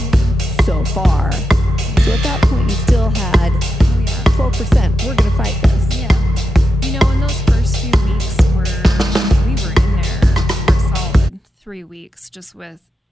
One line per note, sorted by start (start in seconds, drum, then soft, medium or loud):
0.13 kick loud
0.13 closed hi-hat medium
0.39 closed hi-hat medium
0.59 kick loud
0.59 cross-stick loud
0.59 closed hi-hat medium
0.85 closed hi-hat medium
1.05 kick medium
1.05 closed hi-hat medium
1.32 closed hi-hat medium
1.51 kick loud
1.51 cross-stick loud
1.51 closed hi-hat medium
1.78 closed hi-hat medium
1.97 kick loud
1.97 crash medium
2.23 closed hi-hat medium
2.23 tambourine medium
2.43 kick loud
2.43 cross-stick loud
2.43 closed hi-hat medium
2.69 closed hi-hat medium
2.69 tambourine medium
2.88 kick loud
2.88 closed hi-hat medium
3.15 closed hi-hat medium
3.15 tambourine medium
3.34 kick loud
3.34 cross-stick medium
3.34 closed hi-hat medium
3.61 closed hi-hat medium
3.61 tambourine medium
3.80 kick loud
3.80 closed hi-hat medium
4.07 closed hi-hat medium
4.07 tambourine medium
4.26 kick loud
4.26 cross-stick loud
4.26 closed hi-hat medium
4.53 closed hi-hat medium
4.53 tambourine medium
4.72 kick loud
4.72 closed hi-hat medium
4.99 closed hi-hat medium
4.99 tambourine medium
5.18 kick loud
5.18 cross-stick loud
5.18 closed hi-hat medium
5.44 closed hi-hat medium
5.44 tambourine medium
5.64 kick loud
5.64 closed hi-hat medium
5.91 closed hi-hat medium
5.91 tambourine medium
6.10 kick loud
6.10 cross-stick loud
6.10 closed hi-hat medium
6.36 closed hi-hat medium
6.36 tambourine medium
6.56 kick loud
6.56 closed hi-hat medium
6.82 closed hi-hat medium
6.82 tambourine medium
7.01 kick medium
7.01 cross-stick loud
7.01 closed hi-hat medium
7.28 closed hi-hat medium
7.28 tambourine medium
7.47 kick medium
7.47 closed hi-hat medium
7.74 closed hi-hat medium
7.74 tambourine medium
7.93 kick loud
7.93 cross-stick loud
7.93 closed hi-hat medium
8.20 closed hi-hat medium
8.20 tambourine medium
8.39 kick loud
8.39 closed hi-hat medium
8.65 closed hi-hat medium
8.65 tambourine medium
8.85 kick loud
8.85 snare soft
9.00 snare medium
9.12 snare medium
9.12 tambourine medium
9.30 kick loud
9.30 closed hi-hat medium
9.57 closed hi-hat medium
9.57 tambourine medium
9.77 kick loud
9.77 cross-stick medium
9.77 closed hi-hat medium
10.03 closed hi-hat medium
10.03 tambourine medium
10.22 kick loud
10.22 closed hi-hat medium
10.36 cross-stick medium
10.49 cross-stick medium
10.49 closed hi-hat medium
10.49 tambourine medium
10.68 kick loud
10.68 cross-stick loud
10.68 closed hi-hat medium
10.95 closed hi-hat loud
10.95 tambourine medium
11.14 kick loud
11.14 closed hi-hat medium